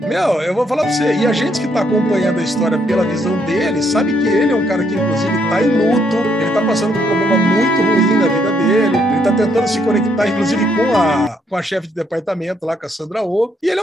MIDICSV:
0, 0, Header, 1, 3, 480
1, 0, Start_track
1, 0, Key_signature, 2, "major"
1, 0, Tempo, 802139
1, 490, Time_signature, 3, 2, 24, 8
1, 490, Tempo, 710900
1, 970, Tempo, 685714
1, 3370, Tempo, 667408
1, 5290, Tempo, 648649
1, 7210, Tempo, 715990
1, 7913, End_track
2, 0, Start_track
2, 0, Title_t, "Cello"
2, 0, Program_c, 0, 42
2, 490, Note_on_c, 0, 62, 66
2, 737, Note_on_c, 0, 61, 59
2, 747, Note_off_c, 0, 62, 0
2, 972, Note_on_c, 0, 59, 64
2, 983, Note_off_c, 0, 61, 0
2, 1914, Note_off_c, 0, 59, 0
2, 1919, Note_on_c, 0, 57, 63
2, 2155, Note_off_c, 0, 57, 0
2, 2161, Note_on_c, 0, 61, 65
2, 2397, Note_on_c, 0, 62, 67
2, 2407, Note_off_c, 0, 61, 0
2, 3365, Note_on_c, 0, 61, 77
2, 3376, Note_off_c, 0, 62, 0
2, 3601, Note_on_c, 0, 64, 73
2, 3611, Note_off_c, 0, 61, 0
2, 3841, Note_on_c, 0, 62, 75
2, 3852, Note_off_c, 0, 64, 0
2, 4057, Note_on_c, 0, 61, 77
2, 4068, Note_off_c, 0, 62, 0
2, 4777, Note_off_c, 0, 61, 0
2, 4781, Note_on_c, 0, 64, 95
2, 5757, Note_on_c, 0, 61, 81
2, 5768, Note_off_c, 0, 64, 0
2, 6233, Note_on_c, 0, 59, 78
2, 6244, Note_off_c, 0, 61, 0
2, 6700, Note_on_c, 0, 57, 69
2, 6711, Note_off_c, 0, 59, 0
2, 6951, Note_on_c, 0, 59, 70
2, 6962, Note_off_c, 0, 57, 0
2, 7187, Note_off_c, 0, 59, 0
2, 7192, Note_on_c, 0, 61, 74
2, 7435, Note_on_c, 0, 64, 77
2, 7445, Note_off_c, 0, 61, 0
2, 7680, Note_on_c, 0, 62, 74
2, 7690, Note_off_c, 0, 64, 0
2, 7908, Note_off_c, 0, 62, 0
2, 7913, End_track
3, 0, Start_track
3, 0, Title_t, "Nylon-string guitar"
3, 0, Program_c, 1, 24
3, 0, Note_on_c, 1, 50, 46
3, 0, Note_on_c, 1, 57, 31
3, 12, Note_on_c, 1, 74, 60
3, 16, Note_on_c, 1, 53, 32
3, 114, Note_off_c, 1, 57, 0
3, 180, Note_on_c, 1, 55, 28
3, 282, Note_off_c, 1, 53, 0
3, 342, Note_off_c, 1, 55, 0
3, 346, Note_on_c, 1, 53, 29
3, 467, Note_off_c, 1, 50, 0
3, 472, Note_off_c, 1, 74, 0
3, 492, Note_off_c, 1, 53, 0
3, 496, Note_on_c, 1, 78, 86
3, 503, Note_on_c, 1, 50, 62
3, 615, Note_on_c, 1, 62, 46
3, 741, Note_on_c, 1, 57, 46
3, 804, Note_off_c, 1, 62, 0
3, 864, Note_on_c, 1, 69, 47
3, 928, Note_off_c, 1, 57, 0
3, 954, Note_off_c, 1, 78, 0
3, 982, Note_on_c, 1, 76, 79
3, 1097, Note_on_c, 1, 62, 50
3, 1220, Note_on_c, 1, 57, 46
3, 1248, Note_off_c, 1, 69, 0
3, 1291, Note_off_c, 1, 62, 0
3, 1339, Note_on_c, 1, 69, 50
3, 1410, Note_off_c, 1, 57, 0
3, 1442, Note_off_c, 1, 76, 0
3, 1452, Note_on_c, 1, 74, 81
3, 1570, Note_on_c, 1, 62, 45
3, 1684, Note_on_c, 1, 57, 48
3, 1714, Note_off_c, 1, 69, 0
3, 1758, Note_off_c, 1, 62, 0
3, 1803, Note_on_c, 1, 69, 51
3, 1874, Note_off_c, 1, 57, 0
3, 1902, Note_off_c, 1, 50, 0
3, 1903, Note_off_c, 1, 74, 0
3, 1922, Note_off_c, 1, 69, 0
3, 1922, Note_on_c, 1, 42, 64
3, 1922, Note_on_c, 1, 71, 90
3, 2032, Note_on_c, 1, 62, 47
3, 2147, Note_on_c, 1, 57, 49
3, 2229, Note_off_c, 1, 62, 0
3, 2277, Note_on_c, 1, 54, 49
3, 2348, Note_off_c, 1, 57, 0
3, 2383, Note_off_c, 1, 71, 0
3, 2396, Note_on_c, 1, 69, 69
3, 2516, Note_on_c, 1, 62, 51
3, 2645, Note_on_c, 1, 57, 54
3, 2668, Note_off_c, 1, 54, 0
3, 2714, Note_off_c, 1, 62, 0
3, 2760, Note_on_c, 1, 54, 51
3, 2840, Note_off_c, 1, 57, 0
3, 2866, Note_off_c, 1, 69, 0
3, 2883, Note_on_c, 1, 69, 88
3, 3010, Note_on_c, 1, 62, 55
3, 3123, Note_on_c, 1, 57, 53
3, 3153, Note_off_c, 1, 54, 0
3, 3204, Note_off_c, 1, 62, 0
3, 3258, Note_on_c, 1, 54, 53
3, 3319, Note_off_c, 1, 57, 0
3, 3341, Note_off_c, 1, 42, 0
3, 3347, Note_off_c, 1, 69, 0
3, 3373, Note_off_c, 1, 54, 0
3, 3375, Note_on_c, 1, 45, 65
3, 3377, Note_on_c, 1, 73, 88
3, 3487, Note_on_c, 1, 64, 52
3, 3598, Note_on_c, 1, 57, 55
3, 3676, Note_off_c, 1, 64, 0
3, 3710, Note_on_c, 1, 52, 54
3, 3789, Note_off_c, 1, 57, 0
3, 3824, Note_off_c, 1, 73, 0
3, 3827, Note_on_c, 1, 71, 85
3, 3938, Note_on_c, 1, 64, 61
3, 4063, Note_on_c, 1, 57, 55
3, 4091, Note_off_c, 1, 52, 0
3, 4135, Note_off_c, 1, 64, 0
3, 4181, Note_on_c, 1, 52, 54
3, 4259, Note_off_c, 1, 57, 0
3, 4286, Note_off_c, 1, 71, 0
3, 4295, Note_on_c, 1, 69, 92
3, 4426, Note_on_c, 1, 64, 56
3, 4552, Note_on_c, 1, 57, 59
3, 4574, Note_off_c, 1, 52, 0
3, 4625, Note_off_c, 1, 64, 0
3, 4672, Note_on_c, 1, 52, 54
3, 4750, Note_off_c, 1, 57, 0
3, 4773, Note_off_c, 1, 69, 0
3, 4775, Note_off_c, 1, 45, 0
3, 4796, Note_off_c, 1, 52, 0
3, 4798, Note_on_c, 1, 49, 76
3, 4802, Note_on_c, 1, 67, 94
3, 4922, Note_on_c, 1, 64, 59
3, 5048, Note_on_c, 1, 57, 56
3, 5119, Note_off_c, 1, 64, 0
3, 5164, Note_on_c, 1, 61, 56
3, 5241, Note_off_c, 1, 57, 0
3, 5269, Note_off_c, 1, 67, 0
3, 5278, Note_on_c, 1, 66, 90
3, 5406, Note_on_c, 1, 64, 61
3, 5527, Note_on_c, 1, 57, 61
3, 5556, Note_off_c, 1, 61, 0
3, 5604, Note_off_c, 1, 64, 0
3, 5664, Note_on_c, 1, 61, 56
3, 5723, Note_off_c, 1, 57, 0
3, 5749, Note_off_c, 1, 66, 0
3, 5784, Note_on_c, 1, 71, 93
3, 5909, Note_on_c, 1, 64, 58
3, 6006, Note_off_c, 1, 71, 0
3, 6027, Note_on_c, 1, 57, 56
3, 6039, Note_off_c, 1, 61, 0
3, 6089, Note_off_c, 1, 64, 0
3, 6145, Note_on_c, 1, 61, 58
3, 6207, Note_off_c, 1, 57, 0
3, 6216, Note_off_c, 1, 49, 0
3, 6255, Note_off_c, 1, 61, 0
3, 6257, Note_on_c, 1, 43, 75
3, 6260, Note_on_c, 1, 79, 98
3, 6377, Note_on_c, 1, 61, 61
3, 6496, Note_on_c, 1, 57, 61
3, 6563, Note_off_c, 1, 61, 0
3, 6615, Note_on_c, 1, 69, 66
3, 6684, Note_off_c, 1, 57, 0
3, 6715, Note_off_c, 1, 79, 0
3, 6731, Note_on_c, 1, 78, 89
3, 6849, Note_on_c, 1, 61, 63
3, 6965, Note_on_c, 1, 57, 59
3, 6995, Note_off_c, 1, 69, 0
3, 7039, Note_off_c, 1, 61, 0
3, 7084, Note_on_c, 1, 69, 59
3, 7159, Note_off_c, 1, 57, 0
3, 7192, Note_off_c, 1, 78, 0
3, 7199, Note_on_c, 1, 76, 95
3, 7322, Note_on_c, 1, 61, 55
3, 7439, Note_on_c, 1, 57, 58
3, 7470, Note_off_c, 1, 69, 0
3, 7520, Note_off_c, 1, 61, 0
3, 7570, Note_on_c, 1, 69, 57
3, 7641, Note_off_c, 1, 57, 0
3, 7670, Note_off_c, 1, 76, 0
3, 7672, Note_off_c, 1, 43, 0
3, 7693, Note_off_c, 1, 69, 0
3, 7693, Note_on_c, 1, 42, 75
3, 7693, Note_on_c, 1, 83, 113
3, 7806, Note_on_c, 1, 62, 56
3, 7913, Note_off_c, 1, 42, 0
3, 7913, Note_off_c, 1, 62, 0
3, 7913, Note_off_c, 1, 83, 0
3, 7913, End_track
0, 0, End_of_file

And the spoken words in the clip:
Meu, eu vou falar pra você, e a gente que tá acompanhando a história pela visão dele, sabe que ele é um cara que, inclusive, tá em luto, ele tá passando por um problema muito ruim na vida dele, ele tá tentando se conectar, inclusive, com a, com a chefe de departamento lá, com a Sandra Oh, e ele é